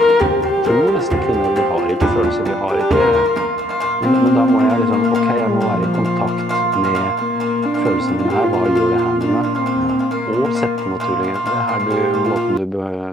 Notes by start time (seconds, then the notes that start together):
0.00 A#4
0.09 A#3 F4
0.20 F3 C4 G4, frame drum
0.42 F3 C4 G4
0.55 frame drum
0.65 F3 C4 A#4, frame drum
0.87 F3 C4 G4, frame drum
0.99 F3 C4 F4
1.10 F3 C4 G4, frame drum
1.33 F3 C4
1.44 F3 C4, frame drum
1.56 F3 C4, frame drum
1.78 F3 C4 F4
1.89 F3 C4
1.99 G3 D4 F4, frame drum
2.23 G3 D4, frame drum
2.35 frame drum
2.45 G3 D4, frame drum
2.68 G3 D4 G4
2.79 G3 D4
2.91 A#3 F4 A#4, frame drum
3.13 A#3 F4
3.25 A#3 F4, frame drum
3.36 A#3 F4, frame drum
3.58 A#3 F4
3.69 A#3 F4
3.80 A#2 A#3 F4
4.03 A#3 C4 F4
4.14 A#3 F4
4.26 A#3 F4
4.48 A#3 F4
4.59 A#3 F4
4.70 A#3 F4
4.93 A#3 F4
5.04 A#3 F4
5.15 A#3 F4
5.38 G3 A#3 F4
5.60 A#3 F4
5.73 F3
5.83 A#3 F4
5.94 A#3 F4
6.04 A#3 F4
6.27 A#3 F4
6.38 A#3 F4
6.49 A#3 F4
6.72 A#3 F4
6.84 A#3 F4
6.95 A#3 F4
7.17 A#3 F4
7.40 A#2 A#3 F4
7.62 A#3 D4 F4
7.74 A#3 F4
7.85 A#3 F4
8.00 C4
8.07 A#3 F4
8.12 D4
8.19 A#3 F4
8.25 F4
8.30 A#3 F4 G4
8.44 F4
8.53 A#3 F4
8.64 A#3 F4
8.75 A#3 F4
8.98 A#3 F4
9.21 A#3 D4 F4
9.43 A#3 C4 F4
9.55 A#3 F4
9.66 A#3 F4
9.88 A#3 F4
9.99 A#3 F4
10.11 A#3 F4
10.33 A#3 F4
10.45 A#3 F4
10.55 A#3 F4
10.78 A#3 F4
11.00 A#2 A#3 F4
11.23 A#3 F4
11.34 A#3 F4
11.46 A#3 F4
11.68 A#3 F4
11.80 A#3 F4
11.90 A#3 F4 G4
12.14 A#3 F4
12.25 A#3 F4
12.36 A#3 F4